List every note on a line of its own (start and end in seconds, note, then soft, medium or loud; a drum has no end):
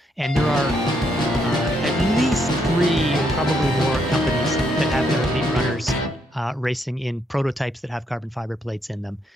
0.23 0.56 F5 loud
0.35 0.50 A#1 loud
0.35 0.54 A#2 medium
0.35 0.55 F3 loud
0.35 0.54 A#3 medium
0.35 0.53 D4 loud
0.35 0.53 F4 loud
0.35 kick loud
0.35 open hi-hat medium
0.53 0.66 A#1 medium
0.53 0.68 A#2 medium
0.53 0.70 F3 medium
0.53 0.69 A#3 medium
0.53 0.70 D4 medium
0.53 0.72 F4 medium
0.53 0.69 A5 loud
0.53 snare loud
0.69 0.83 G1 medium
0.69 0.88 A#2 medium
0.69 0.89 F3 loud
0.69 0.88 A#3 loud
0.69 0.87 D4 loud
0.69 0.87 F4 loud
0.69 kick loud
0.69 open hi-hat medium
0.73 0.88 G5 loud
0.85 0.99 A#2 medium
0.85 1.02 D4 medium
0.85 1.03 F4 loud
0.85 snare loud
0.89 1.01 A#2 medium
0.89 1.01 F3 medium
0.89 1.03 A#3 medium
0.89 1.19 F5 loud
1.02 1.15 F2 loud
1.02 1.20 A#2 medium
1.02 1.19 F3 medium
1.02 1.18 A#3 medium
1.02 1.18 D4 medium
1.02 1.17 F4 medium
1.02 kick loud
1.02 open hi-hat medium
1.18 1.32 A#1 medium
1.18 1.33 A#2 loud
1.18 1.34 F3 medium
1.18 1.35 A#3 medium
1.18 1.36 D4 loud
1.18 1.36 F4 loud
1.18 snare loud
1.24 1.37 E5 loud
1.34 1.48 A#1 medium
1.34 1.51 A#2 medium
1.34 1.51 F3 medium
1.34 1.51 A#3 medium
1.34 1.50 D4 medium
1.34 1.49 F4 loud
1.34 kick loud
1.34 open hi-hat medium
1.39 1.71 D5 medium
1.50 1.65 A#1 loud
1.50 1.67 A#2 medium
1.50 1.66 F3 medium
1.50 1.67 A#3 medium
1.50 1.67 D4 medium
1.50 1.66 F4 loud
1.50 snare loud
1.67 1.80 F1 loud
1.67 1.85 F2 medium
1.67 1.85 C3 loud
1.67 1.85 F3 medium
1.67 1.84 A3 loud
1.67 1.84 C4 loud
1.67 1.82 F4 loud
1.67 kick loud
1.67 open hi-hat medium
1.73 1.87 C5 medium
1.83 1.97 F1 loud
1.83 1.99 F2 medium
1.83 2.00 C3 medium
1.83 1.97 F3 medium
1.83 1.99 A3 medium
1.83 2.00 C4 medium
1.83 1.99 F4 loud
1.83 snare loud
1.89 2.17 F5 medium
1.99 2.13 D2 medium
1.99 2.18 F2 loud
1.99 2.17 C3 loud
1.99 2.16 F3 medium
1.99 2.15 A3 loud
1.99 2.13 C4 loud
1.99 2.13 F4 loud
1.99 kick loud
1.99 open hi-hat medium
2.14 2.29 F1 medium
2.14 2.32 F3 medium
2.14 2.33 A3 loud
2.14 2.33 C4 medium
2.14 2.33 F4 loud
2.14 snare loud
2.18 2.32 F2 medium
2.18 2.32 C3 medium
2.32 2.46 F1 medium
2.32 2.49 F2 medium
2.32 2.49 C3 medium
2.32 2.50 F3 medium
2.32 2.50 A3 medium
2.32 2.49 C4 loud
2.32 2.48 F4 medium
2.32 kick loud
2.32 open hi-hat medium
2.48 2.62 C2 medium
2.48 2.64 F2 medium
2.48 2.64 C3 medium
2.48 2.65 F3 medium
2.48 2.66 A3 medium
2.48 2.66 C4 loud
2.48 2.67 F4 loud
2.48 snare loud
2.64 2.78 F1 medium
2.64 2.83 F2 medium
2.64 2.83 C3 medium
2.64 2.83 F3 medium
2.64 2.82 A3 medium
2.64 2.82 C4 medium
2.64 kick loud
2.64 open hi-hat medium
2.68 2.81 F4 medium
2.80 2.94 F1 medium
2.80 2.98 C3 medium
2.80 2.98 F3 medium
2.80 2.98 A3 medium
2.80 2.98 C4 medium
2.80 2.97 F4 medium
2.80 3.15 E5 medium
2.80 snare loud
2.85 2.99 F2 medium
2.97 3.11 E1 loud
2.97 3.15 C3 medium
2.97 3.15 E3 medium
2.97 3.16 G3 medium
2.97 3.15 C4 loud
2.97 3.14 E4 loud
2.97 kick loud
2.97 open hi-hat medium
3.10 3.27 E1 medium
3.10 3.42 A5 loud
3.10 snare loud
3.15 3.30 C3 medium
3.15 3.29 E3 medium
3.15 3.31 G3 medium
3.15 3.30 C4 medium
3.15 3.31 E4 medium
3.29 3.43 D2 medium
3.29 3.47 C3 loud
3.29 3.47 E3 medium
3.29 3.47 G3 loud
3.29 3.46 C4 loud
3.29 3.45 E4 loud
3.29 kick loud
3.29 open hi-hat medium
3.46 3.59 E2 medium
3.46 3.62 C3 medium
3.46 3.63 E3 medium
3.46 3.65 G3 medium
3.46 3.65 C4 medium
3.46 3.64 E4 loud
3.46 3.92 G5 loud
3.46 snare loud
3.62 3.76 A#1 medium
3.62 3.79 C3 medium
3.62 3.80 E3 medium
3.62 3.80 G3 medium
3.62 3.78 C4 medium
3.62 kick loud
3.62 open hi-hat medium
3.66 3.78 E4 medium
3.78 3.91 E1 medium
3.78 3.93 C3 medium
3.78 3.94 E3 medium
3.78 3.95 G3 medium
3.78 3.95 C4 medium
3.78 3.96 E4 loud
3.78 snare loud
3.92 4.08 E2 medium
3.92 4.10 C3 medium
3.92 4.11 E3 medium
3.92 4.12 G3 medium
3.92 4.11 C4 medium
3.92 4.09 E5 medium
3.92 kick loud
3.92 open hi-hat medium
3.97 4.11 E4 loud
4.10 4.24 D#2 medium
4.10 4.29 D#3 loud
4.10 4.30 G3 loud
4.10 4.29 A#3 loud
4.10 4.28 D#4 loud
4.10 5.20 D#5 medium
4.10 snare loud
4.27 4.40 D#2 loud
4.27 4.45 D#3 medium
4.27 4.45 G3 medium
4.27 4.45 A#3 medium
4.27 4.46 D#4 medium
4.27 kick loud
4.27 open hi-hat medium
4.43 4.57 D#2 medium
4.43 4.61 D#3 medium
4.43 4.61 G3 medium
4.43 4.60 A#3 medium
4.43 snare loud
4.47 4.59 D#4 medium
4.59 4.73 C3 medium
4.59 4.75 D#3 medium
4.59 4.76 G3 medium
4.59 4.77 A#3 medium
4.59 4.78 D#4 loud
4.59 kick loud
4.59 open hi-hat medium
4.76 4.89 D#2 medium
4.76 4.94 D#3 medium
4.76 4.93 G3 medium
4.76 4.93 A#3 medium
4.76 4.91 D#4 medium
4.76 snare loud
4.91 5.05 D#2 medium
4.91 5.07 G3 medium
4.91 5.08 A#3 medium
4.91 5.09 D#4 medium
4.91 kick loud
4.91 open hi-hat medium
4.95 5.06 D#3 medium
5.08 5.22 A#2 medium
5.08 5.25 D#3 medium
5.08 5.25 G3 medium
5.08 5.24 A#3 loud
5.08 5.23 D#4 loud
5.08 snare loud
5.24 5.37 D#2 medium
5.24 5.39 D#3 medium
5.24 5.40 G3 medium
5.24 5.40 A#3 medium
5.24 5.41 D#4 medium
5.24 kick loud
5.24 snare medium
5.41 5.54 B1 medium
5.41 5.56 D#3 medium
5.41 5.56 G3 medium
5.41 5.56 A#3 medium
5.41 5.57 D#4 loud
5.41 snare medium
5.56 5.65 C2 loud
5.56 5.67 C3 medium
5.56 5.67 E3 loud
5.56 5.67 G3 medium
5.56 5.67 C4 loud
5.56 5.68 E4 loud
5.56 5.66 E5 medium
5.56 kick loud
5.56 snare medium
5.88 6.03 C2 medium
5.88 6.02 C3 medium
5.88 6.02 E3 medium
5.88 6.02 G3 medium
5.88 6.02 C4 medium
5.88 6.02 E4 loud
5.88 6.04 E5 medium
5.88 kick loud
5.88 crash medium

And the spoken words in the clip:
And there are uh, at least three and probably more companies that have their elite runners uh, racing in prototypes that have carbon fiber plates in them.